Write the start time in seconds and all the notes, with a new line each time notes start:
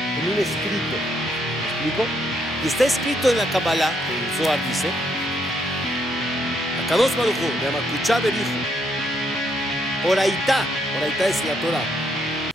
Already playing: B2 F#3 B3
0.21 D#2 A#2 D#3
0.56 D#2 A#2 D#3
0.91 D#2 A#2 D#3
1.27 D#2 A#2 D#3
1.61 D#2 A#2 D#3
1.98 D#2 A#2 D#3
2.33 D#2 A#2 D#3
2.68 D#2 A#2 D#3
3.03 F#2 C#3 F#3
3.39 F#2 C#3 F#3
3.73 F#2 C#3 F#3
4.09 F#2 C#3 F#3
4.43 F#2 C#3 F#3
4.79 F#2 C#3 F#3
5.15 F#2 C#3 F#3
5.49 F#2 C#3 F#3
5.84 E2 B2 E3
6.20 E2 B2 E3
6.54 E2 B2 E3
6.89 E2 B2 E3
7.24 E2 B2 E3
7.58 E2 B2 E3
7.94 E2 B2 E3
8.28 E2 B2 E3
8.63 C#3 G#3 C#4
8.99 C#3 G#3 C#4
9.35 C#3 G#3 C#4
9.70 C#3 G#3 C#4
10.05 C#3 G#3 C#4
10.39 C#3 G#3 C#4
10.74 C#3 G#3 C#4
11.09 C#3 G#3 C#4
11.43 D#2 A#2 D#3
11.79 D#2 A#2 D#3
12.14 D#2 A#2 D#3